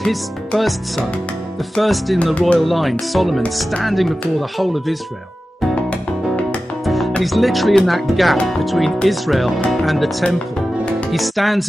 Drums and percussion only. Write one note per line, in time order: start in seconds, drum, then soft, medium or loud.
0.05 clap medium
0.37 cajon slap medium
0.52 clap medium
0.67 cajon bass medium
0.67 clap soft
0.98 cajon slap medium
0.98 clap medium
1.14 cajon bass medium
1.14 clap medium
1.29 clap medium
1.60 cajon slap medium
1.75 clap medium
1.91 cajon bass medium
1.91 cajon slap soft
1.91 clap soft
2.22 cajon slap medium
2.22 clap medium
2.37 cajon bass medium
2.37 clap medium
2.52 clap medium
2.83 cajon slap medium
2.99 clap medium
3.15 cajon bass medium
3.45 cajon slap medium
3.45 clap medium
3.61 cajon bass medium
3.61 clap medium
3.76 clap medium
4.07 cajon slap medium
4.23 clap medium
5.62 cajon bass loud
5.93 cajon slap loud
5.93 clap medium
6.08 cajon bass medium
6.08 cajon slap soft
6.08 clap soft
6.39 clap soft
6.54 cajon slap medium
6.54 clap medium
6.70 clap soft
6.86 cajon bass medium
7.16 cajon slap loud
7.16 clap medium
7.32 cajon bass medium
7.32 clap soft
7.62 cajon slap soft
7.78 cajon slap medium
7.78 clap medium
7.94 clap soft
8.09 cajon bass medium
8.39 cajon slap loud
8.39 clap medium
8.55 cajon bass medium
8.55 clap soft
8.70 cajon slap soft
8.86 clap soft
9.01 cajon slap loud
9.01 clap medium
9.17 clap soft
9.32 cajon bass medium
9.63 cajon slap loud
9.63 clap medium
9.79 cajon bass medium
9.79 cajon slap soft
9.79 clap soft
9.95 cajon slap soft
10.11 clap soft
10.25 cajon slap medium
10.25 clap medium
10.41 clap soft
10.57 cajon bass medium
10.57 clap soft
10.88 cajon slap medium
10.88 clap medium
11.03 cajon bass medium
11.03 clap medium
11.19 clap medium